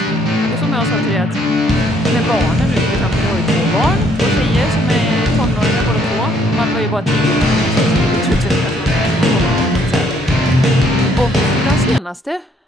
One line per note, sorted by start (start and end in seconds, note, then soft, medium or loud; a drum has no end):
0.08 0.22 A2 medium
0.08 0.22 E3 medium
0.25 0.43 A2 loud
0.25 0.43 E3 medium
0.25 0.44 A3 loud
0.44 0.58 A2 medium
0.44 0.59 E3 medium
0.63 0.77 A2 medium
0.63 0.77 E3 medium
0.81 0.98 D3 medium
0.81 0.98 A3 medium
0.81 0.98 D4 loud
0.99 1.13 A2 medium
0.99 1.13 E3 medium
1.34 1.68 D3 medium
1.34 1.69 A3 loud
1.34 1.69 D4 medium
1.69 1.85 A2 medium
1.69 1.86 E3 medium
1.69 1.87 A3 medium
1.69 kick loud
1.69 open hi-hat medium
1.87 2.01 A2 medium
1.87 2.02 E3 medium
2.05 2.20 A2 medium
2.05 2.20 E3 medium
2.05 snare loud
2.05 open hi-hat medium
2.23 2.41 D3 medium
2.23 2.41 A3 medium
2.23 2.41 D4 medium
2.40 2.56 A2 medium
2.40 2.56 E3 medium
2.40 kick loud
2.40 open hi-hat medium
2.59 kick medium
2.67 snare soft
2.76 2.94 G3 medium
2.76 2.94 D4 loud
2.76 2.95 G4 medium
2.76 snare loud
2.76 open hi-hat medium
2.93 3.09 A2 medium
2.93 3.09 E3 medium
2.93 kick medium
3.11 3.29 A2 medium
3.11 3.29 E3 medium
3.11 3.30 A3 medium
3.11 kick loud
3.11 open hi-hat medium
3.30 3.45 A2 medium
3.30 3.45 E3 medium
3.48 3.63 A2 medium
3.48 3.63 E3 medium
3.48 snare loud
3.48 open hi-hat medium
3.66 3.84 D3 medium
3.66 3.84 A3 medium
3.66 3.84 D4 medium
3.83 3.99 A2 medium
3.83 3.99 E3 medium
3.83 kick loud
3.83 open hi-hat medium
4.02 kick medium
4.19 4.38 G3 medium
4.19 4.38 D4 medium
4.19 4.38 G4 loud
4.19 snare loud
4.19 open hi-hat medium
4.37 4.53 A2 medium
4.37 4.53 E3 medium
4.37 kick medium
4.54 4.71 A2 medium
4.54 4.71 E3 loud
4.54 4.74 A3 loud
4.54 kick loud
4.54 open hi-hat medium
4.72 4.88 A2 medium
4.72 4.88 E3 medium
4.90 5.06 A2 medium
4.90 5.06 E3 medium
4.90 snare loud
4.90 open hi-hat medium
5.08 5.26 D3 medium
5.08 5.26 A3 loud
5.08 5.27 D4 loud
5.26 5.42 A2 medium
5.26 5.42 E3 medium
5.26 kick loud
5.26 open hi-hat medium
5.44 kick medium
5.61 5.79 G3 medium
5.61 5.81 D4 loud
5.61 5.81 G4 loud
5.61 snare loud
5.61 open hi-hat medium
5.79 5.95 A2 medium
5.79 5.95 E3 medium
5.79 kick medium
5.97 6.13 A2 loud
5.97 6.13 E3 medium
5.97 6.17 A3 medium
6.14 6.31 A2 medium
6.14 6.31 E3 medium
6.33 6.49 A2 medium
6.33 6.49 E3 medium
6.52 6.70 D3 medium
6.52 6.70 A3 medium
6.52 6.71 D4 loud
6.70 6.85 A2 medium
6.70 6.86 E3 medium
7.06 7.41 D3 medium
7.06 7.42 A3 loud
7.06 7.43 D4 medium
7.06 snare medium
7.24 snare medium
7.41 7.59 A2 loud
7.41 7.59 E3 loud
7.41 7.61 A3 loud
7.41 kick loud
7.41 crash loud
7.59 7.75 A2 medium
7.59 7.75 E3 medium
7.59 ride medium
7.77 7.93 A2 medium
7.77 7.93 E3 medium
7.77 snare loud
7.77 ride loud
7.95 8.13 F3 medium
7.95 8.14 C4 loud
7.95 8.14 F4 loud
7.95 kick medium
7.95 ride medium
8.14 ride loud
8.32 kick medium
8.32 ride medium
8.50 snare loud
8.50 ride loud
8.69 ride medium
8.86 9.03 A2 medium
8.86 9.04 E3 loud
8.86 9.04 A3 loud
8.86 kick loud
8.86 ride loud
9.05 9.19 A2 medium
9.05 9.19 E3 medium
9.05 ride medium
9.23 9.37 A2 medium
9.23 9.37 E3 medium
9.23 snare loud
9.23 ride loud
9.40 9.57 F3 medium
9.40 9.58 C4 medium
9.40 9.58 F4 loud
9.40 kick medium
9.40 ride medium
9.58 ride loud
9.75 kick medium
9.75 ride medium
9.93 snare loud
9.93 ride loud
10.11 ride medium
10.28 10.46 F2 loud
10.28 10.47 C3 loud
10.28 10.47 F3 loud
10.28 kick loud
10.28 ride loud
10.46 10.62 F2 medium
10.46 10.62 C3 medium
10.46 ride medium
10.64 10.79 F2 medium
10.64 10.80 C3 medium
10.64 snare loud
10.64 ride loud
10.81 10.99 C3 loud
10.81 11.00 G3 loud
10.81 11.00 C4 loud
10.81 kick medium
10.81 ride medium
10.99 ride loud
11.17 kick medium
11.17 ride medium
11.34 11.53 G2 loud
11.34 11.53 D3 medium
11.34 11.53 G3 loud
11.34 snare loud
11.34 ride loud
11.53 11.69 F2 medium
11.53 11.69 C3 medium
11.53 11.70 F3 loud
11.53 ride medium
11.70 11.88 F2 medium
11.70 11.88 C3 medium
11.70 11.88 F3 loud
11.70 kick loud
11.70 ride loud
11.89 11.98 F2 medium
11.89 11.98 C3 medium
11.89 ride medium